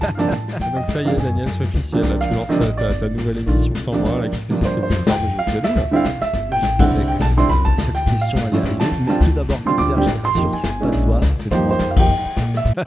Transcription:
0.01 G2 A5, brush sweep, kick, snare
0.17 C3 F3 A#3 D4 A5, snare
0.30 A2, kick, snare, hi-hat pedal
0.48 snare
0.59 F2 G5, brush sweep, kick, snare
0.76 D#5
0.88 G2, kick, snare, hi-hat pedal
1.04 C3 F3 A#3 D4 F5, snare
1.17 G#2 G#5, brush sweep, kick, snare
1.26 F#2
1.35 D#2
1.45 F#2, kick, snare, hi-hat pedal
1.63 snare
1.74 D2, brush sweep, kick, snare
1.92 C3 F3 A#3 D4
2.03 C2, kick, snare, hi-hat pedal
2.21 F5, snare
2.31 A#1, brush sweep, kick, snare
2.41 snare
2.49 C3 F3 A#3 D4 D#5, muted upright bass stroke, snare
2.60 A1, kick, snare, hi-hat pedal
2.77 D5, snare
2.89 G1, brush sweep, kick, snare
3.18 A1, kick, snare, hi-hat pedal
3.35 snare
3.46 A#1 D#3 A3 D4 F4, brush sweep, kick, snare
3.75 C2, kick, snare, hi-hat pedal
3.92 C3 F3 A#3 D4, snare
4.04 D2, brush sweep, kick, snare
4.32 A2, kick, snare, hi-hat pedal
4.50 G2 C3 F3 A#3 D4, snare
4.61 G2, brush sweep, kick, snare
4.65 C5
4.83 C5
4.90 F#2, kick, snare, hi-hat pedal
4.99 F2
5.07 D2 G5, snare, ride
5.18 F2, brush sweep
5.34 muted upright bass stroke
5.39 F5
5.47 D#2, kick, snare, hi-hat pedal
5.64 E5, snare
5.75 D2, brush sweep, kick, snare
5.91 D3 G3 C4 E4
5.96 F5
6.04 C2, kick, snare, hi-hat pedal
6.21 E5, muted upright bass stroke, snare
6.33 G1, brush sweep, kick, snare
6.52 G5
6.62 A1, kick, snare, hi-hat pedal
6.79 D3 G3 C4 E4 F#5, kick, ride
6.91 C2, brush sweep
7.08 G5
7.20 B1 A5, kick, snare, hi-hat pedal
7.37 D3 G3 C4 E4 C6, snare
7.48 C2 B5, brush sweep, kick, snare
7.65 A5, kick
7.77 D2, kick, snare, hi-hat pedal
7.94 G5, snare
8.06 A2, brush sweep, kick, snare
8.21 F5
8.35 G2, kick, snare, hi-hat pedal
8.52 F3 G3 C#4 E4, snare
8.63 F2, brush sweep, kick, snare
8.80 A5, muted upright bass stroke, snare, ride
8.91 E2, hi-hat pedal
9.07 D3 G3 C4 F4 A5, snare
9.20 D2, brush sweep, kick, snare
9.49 D#2, kick, snare, hi-hat pedal
9.65 D3 G3 C4 F4 C6
9.78 D2 D6, brush sweep, kick, snare
9.96 D3 G3 C4 G4
10.06 A1, kick, snare, hi-hat pedal
10.24 C6, snare
10.35 F1 F3 A#3 D#4 G4, brush sweep, kick, snare
10.52 G#5, muted upright bass stroke
10.64 G1 G#5, kick, snare, hi-hat pedal
10.81 G#3 C#4 D4 E4
10.92 A#1, brush sweep, kick, snare
11.22 C#2, kick, snare, hi-hat pedal
11.38 muted upright bass stroke, snare
11.51 D#2 F3 A#3 D#4 G4 C5, brush sweep, kick, snare
11.71 C5
11.79 F2, kick, snare, hi-hat pedal
11.91 F5
11.96 F3 A#3 D#4 G4 G5, kick, ride
12.08 G2, brush sweep
12.25 muted upright bass stroke
12.37 A#2, kick, snare, hi-hat pedal
12.54 E5, snare
12.65 A2, brush sweep, kick, snare

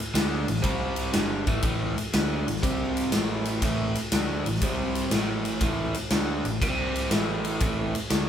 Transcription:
0.14 D2 D3 A3 D4, snare, ride
0.47 A1 A2 E3, ride
0.56 snare
0.63 C2 C3 G3 C4, kick, ride
0.96 ride
1.13 G1 G2 D3 G3, snare, ride
1.47 A1 A2 E3 A3, kick, ride
1.62 A1 A2 E3 A3, kick, ride
1.97 muted overdriven electric guitar stroke, muted picked electric bass stroke, ride
2.13 D2 D3 A3 D4, snare, ride
2.46 A1 A2 E3, ride
2.56 snare
2.62 C2 C3 G3 C4, kick, ride
2.97 ride
3.12 A1 A2 E3 A3, snare, ride
3.45 ride
3.62 A1 A2 E3 A3, kick, ride
3.95 muted picked electric bass stroke, muted overdriven electric guitar stroke, ride
4.12 D2 D3 A3 D4, snare, ride
4.46 A1 A2 E3, ride
4.55 snare
4.61 C2 C3 G3 C4, kick, ride
4.95 ride
5.10 A1 A2 E3 A3, snare, ride
5.45 ride
5.61 A1 A2 E3 A3, kick, ride
5.94 muted picked electric bass stroke, muted overdriven electric guitar stroke, ride
6.10 D2 D3 A3 D4, snare, ride
6.45 A1 A2 E3, ride
6.61 C2 C3 G3 C4, kick, ride
6.95 ride
7.11 A1 A2 E3 A3, snare, ride
7.45 ride
7.60 A1 A2 E3 A3, kick, ride
7.95 muted picked electric bass stroke, muted overdriven electric guitar stroke, ride
8.10 D2 D3 A3 D4, snare, ride

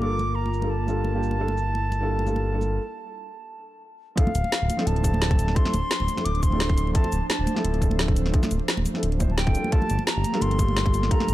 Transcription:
Already playing: G1 A#3 F4 A#4
0.00 G3 A#3 D4 F4 A4 D6, muted conga
0.19 muted conga, shaker
0.35 A#5
0.46 muted conga
0.54 shaker
0.61 G3 A#3 D4 F4 A4, muted conga
0.70 A5
0.86 G3 A#3 D4 F4 A4, muted conga, shaker
1.04 muted conga
1.13 G3 A#3 D4 F4 G4
1.23 E4, shaker
1.31 muted conga
1.38 G3 A#3 D4 F4 A4
1.48 muted conga
1.58 shaker
1.75 muted conga
1.92 muted conga, shaker
2.00 G3 A#3 D4 F4 A4
2.19 muted conga
2.26 G3 A#3 D4 F4 A4, high conga, shaker
2.36 muted conga
2.52 G3 A#3 D4 F4 A4
2.61 muted conga, shaker
4.16 F3 C4 D4 E4 A4 C5 F5, kick, closed hi-hat
4.27 muted conga, high conga
4.35 D1, closed hi-hat, shaker
4.44 muted conga
4.52 snare, closed hi-hat
4.61 D1
4.70 closed hi-hat, muted conga, high conga, shaker
4.77 F3 C4 D4 E4 A4, snare
4.87 D1 A5, closed hi-hat, muted conga
4.96 closed hi-hat
5.02 F3 C4 D4 E4 A4, kick, closed hi-hat, shaker
5.14 D1, muted conga, high conga
5.22 snare, closed hi-hat
5.29 D1 F3 C4 D4 E4 A4, kick, closed hi-hat, muted conga
5.39 closed hi-hat, shaker
5.48 snare
5.55 F3 C4 D4 E4 A4 C6, kick, closed hi-hat, muted conga
5.65 snare, high conga
5.73 D1, closed hi-hat, muted conga, shaker
5.91 snare, closed hi-hat
6.00 D1, muted conga
6.08 closed hi-hat, high conga, shaker
6.16 F3 C4 D4 E4 A4, snare, muted conga
6.25 D1 D6, closed hi-hat
6.35 closed hi-hat
6.42 C6, kick, closed hi-hat, muted conga, shaker
6.49 D1 F3 C4 D4, high conga
6.54 E4 A4
6.60 snare, closed hi-hat, muted conga
6.69 D1, kick, closed hi-hat
6.78 closed hi-hat, shaker
6.87 muted conga
6.93 F3 C4 D4 E4 A4 A5, kick, closed hi-hat
7.04 muted conga, high conga
7.12 D1, closed hi-hat, shaker
7.29 A5, snare, closed hi-hat, muted conga
7.39 D1
7.47 closed hi-hat, muted conga, high conga, shaker
7.54 F3 C4 D4 E4 A4, snare
7.64 D1, closed hi-hat
7.74 closed hi-hat, muted conga
7.80 F3 C4 D4 E4 A4, kick, closed hi-hat, shaker
7.91 D1, muted conga, high conga
7.99 snare, closed hi-hat
8.07 D1 F3 C4 D4 E4 A4, kick, closed hi-hat
8.16 closed hi-hat, muted conga, shaker
8.26 snare
8.32 F3 C4 D4 E4 A4, kick, closed hi-hat, muted conga
8.43 snare, high conga, shaker
8.51 D1, closed hi-hat, shaker
8.59 muted conga
8.68 snare, closed hi-hat
8.77 D1, muted conga
8.86 closed hi-hat, high conga, shaker
8.94 F3 C4 D4 E4 A4, snare
9.03 D1, closed hi-hat, muted conga
9.12 closed hi-hat
9.19 F3 C4 D4 E4 C5, kick, closed hi-hat, muted conga, shaker
9.29 D1 A5, high conga
9.37 G5, snare, closed hi-hat
9.46 D1 F3 C4 D4 E4 A4, kick, closed hi-hat, muted conga
9.54 G3 A#3 D4 F4 G4 A4, closed hi-hat, shaker
9.64 muted conga
9.71 G3 A#3 D4 F4 A4 A5, kick, closed hi-hat
9.82 muted conga, high conga
9.90 G1, closed hi-hat, shaker
9.99 muted conga
10.07 A#5, snare, closed hi-hat
10.16 G1
10.24 closed hi-hat, muted conga, high conga, shaker
10.32 G3 A#3 D4 F4 A4, snare
10.41 G1 C6, closed hi-hat, muted conga
10.51 closed hi-hat
10.58 G3 A#3 D4 F4 A4, kick, closed hi-hat, shaker
10.68 G1, muted conga, high conga
10.77 snare, closed hi-hat
10.84 G1 G3 A#3 D4 F4 A4, kick, closed hi-hat, muted conga
10.94 closed hi-hat, shaker
11.03 snare
11.10 G3 A#3 D4 F4 A4 A#5, kick, closed hi-hat, muted conga
11.20 snare, high conga
11.28 G1, closed hi-hat, muted conga, shaker

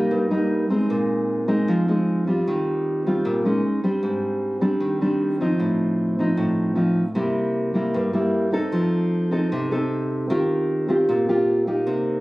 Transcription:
Already playing: G3 A#3 D#4
0.11 G2
0.31 G3 A#3 D#4
0.70 G#3 C4 D#4
0.90 A#2
1.48 G#3 C4 D#4
1.68 F3
1.88 G#3 C4 D#4
2.27 G3 C4 F4
2.47 D#3
3.06 G3 C4 F4
3.25 A#2
3.45 G#3 C#4 D#4
3.84 G3 C4 D4
4.03 G#2
4.61 G3 C4 D4
4.80 D#3
5.01 G3 C4 D4
5.40 F3 C4 D#4
5.60 A2
6.19 F3 C4 D#4
6.37 A2
6.75 F3 C4 D#4
7.15 C3 G3 A#3 E4
7.74 G3 A#3 E4
7.94 G2
8.13 G3 A#3 E4
8.52 C4 D#4 A4
8.72 F3
9.31 C4 D#4 A4
9.52 C3
9.71 C4 D#4 A4
10.30 D#3 C4 F4 G4
10.88 C4 F4 G4
11.09 A#2
11.29 C4 F4 G4
11.67 A#3 D#4 G4
11.87 C3

